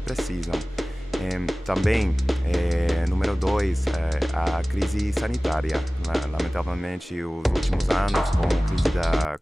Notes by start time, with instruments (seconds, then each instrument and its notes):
Already playing: 808-style bass F1
0.08 closed hi-hat
0.18 snare
0.26 closed hi-hat
0.43 closed hi-hat
0.53 snare
0.61 closed hi-hat
0.78 snare, closed hi-hat
1.13 snare, closed hi-hat
1.31 closed hi-hat
1.49 snare, closed hi-hat
1.66 closed hi-hat
1.76 snare
1.84 808-style bass C2, closed hi-hat
1.94 snare
2.01 closed hi-hat
2.19 closed hi-hat
2.29 snare
2.54 snare, closed hi-hat
2.71 closed hi-hat
2.89 snare, closed hi-hat
3.07 closed hi-hat
3.24 snare, closed hi-hat
3.42 closed hi-hat
3.47 snare
3.59 closed hi-hat
3.87 snare
3.94 closed hi-hat
4.12 closed hi-hat
4.22 snare
4.29 closed hi-hat
4.47 snare, closed hi-hat
4.64 closed hi-hat
4.82 snare, closed hi-hat
4.99 closed hi-hat
5.17 snare
5.34 closed hi-hat
5.45 snare
5.52 closed hi-hat
5.69 closed hi-hat
5.74 snare
5.87 closed hi-hat
6.04 closed hi-hat
6.15 snare
6.22 closed hi-hat
6.39 snare, closed hi-hat
7.45 808-style bass F1, kick, closed hi-hat
7.55 snare
7.63 closed hi-hat, tambourine
7.73 kick
7.80 closed hi-hat
7.91 snare
8.08 tambourine
8.16 clap, snare, closed hi-hat
8.26 tambourine
8.33 808-style bass G#1, closed hi-hat
8.43 kick
8.50 snare, closed hi-hat
8.68 closed hi-hat
8.78 808-style bass F1, tambourine
8.85 808-style bass F1, kick, snare, closed hi-hat
9.03 closed hi-hat, tambourine
9.13 808-style bass C2, snare
9.21 closed hi-hat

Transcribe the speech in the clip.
precisam. É, também, é, número dois, é, a crise sanitária. Lamentavelmente, os últimos anos, com a crise da